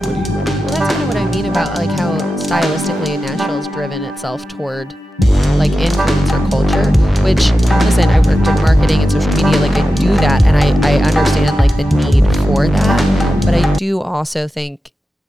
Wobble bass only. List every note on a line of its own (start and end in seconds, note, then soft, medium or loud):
0.00 0.24 F1 medium
0.25 1.10 G1 medium
1.12 1.75 A#1 loud
1.76 3.04 G1 loud
3.28 3.49 F1 medium
5.22 6.12 G1 loud
6.12 6.38 F#1 loud
6.38 6.50 F1 loud
6.51 7.36 G1 medium
7.38 8.22 A#1 loud
8.24 8.66 G1 loud
8.67 9.57 G1 loud
9.57 9.83 F#1 loud
9.83 9.95 F1 loud
9.97 10.81 G1 loud
10.83 11.46 G1 medium
11.91 12.11 D2 loud
12.12 13.03 G1 loud
13.03 13.29 F#1 loud
13.29 13.40 F1 loud
13.42 13.79 G1 loud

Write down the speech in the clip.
What do you? Well, that's kind of what I mean about like how stylistically Nashville's driven itself toward like influencer culture, which listen, I worked in marketing and social media. Like I do that and I, I understand like the need for that. But I do also think,